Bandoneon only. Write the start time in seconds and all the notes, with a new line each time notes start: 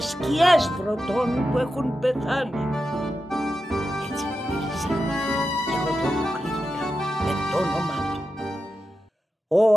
0.00 D4 D5
0.20 D#4 D#5
0.40 C4 C5
0.98 G4 G5
2.72 D4 D5
3.30 G4 G5
3.63 A5
3.70 G4 G5
4.10 D4 D5
4.30 C4 C5
4.35 C5 D5
4.40 C4
4.49 A#3 A#4
4.69 D4 D5
4.89 E4 E5
5.08 C#4 C#5
5.66 F#4 F#5
5.86 E4 E5
6.04 F#4 F#5
6.24 G4 G5
6.44 A4 A5
6.62 D4 D5
6.81 F#4 F#5
6.99 G4 G5
8.37 G5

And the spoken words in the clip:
σκιές βρωτών που έχουν πεθάνει. Έτσι μου μίλησε και εγώ του αποκρίθηκα με το όνομά του. «Ω